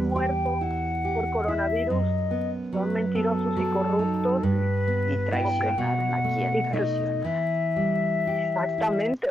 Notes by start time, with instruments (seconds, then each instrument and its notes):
Already playing: nylon-string guitar E2 G3, flute B4
0.16 nylon-string guitar G4, flute G5
0.61 nylon-string guitar E4, flute F#5
1.05 nylon-string guitar G4
1.48 nylon-string guitar E4, flute E5
1.90 nylon-string guitar F#2, flute D#5
2.31 nylon-string guitar B3
2.73 nylon-string guitar F#3, flute B4
3.15 nylon-string guitar B3, flute A4
3.57 nylon-string guitar F#3
3.99 nylon-string guitar D#4
4.43 nylon-string guitar G2, flute B4
4.88 nylon-string guitar B3
5.32 nylon-string guitar B3 E4, flute G5
5.78 nylon-string guitar B2, flute F#5
6.24 nylon-string guitar A3
6.73 nylon-string guitar A3 D#4, flute D#5
7.25 nylon-string guitar E3, flute E5
7.76 nylon-string guitar G3
8.27 nylon-string guitar G4
8.78 nylon-string guitar E4